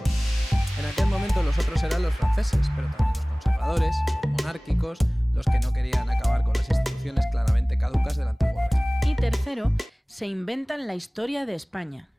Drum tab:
CC |x---------------|----------------|----------------|----------------|
HH |x---x---x---x---|x---x---x---x---|x---x---x---x---|x---x---x---x---|
SD |------o---oro---|----------oro---|------o---oro---|----------oro--o|
BD |o--o--o----o--o-|o--o--o-o-------|o--o--o----o--o-|o--o--o-o-o-----|